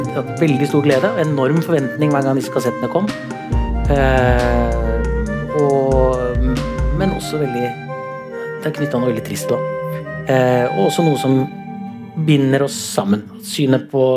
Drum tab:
HH |x--xx-x-x--x--x-|x--xx-x-x-----x-|x--xx-x-x--x--x-|x--xx-x-x-----x-|
CP |--------x-------|------------x---|--------x-------|------------x---|
SD |------r-o-----r-|------r-----o-r-|------r-o-----r-|------r-----o-r-|
BD |----------------|----------------|o--o---o--------|------o---o---o-|

HH |----------------|----------------|----------------|----------------|
CP |----------------|----------------|----------------|----------------|
SD |----------------|----------------|----------------|----------------|
BD |----------------|----------------|----------------|----------------|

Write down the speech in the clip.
at veldig stor glede og enorm forventning hver gang disse kassettene kom. Og, men også veldig det er knytta noe veldig trist til. Eh, og også noe som binder oss sammen. Synet på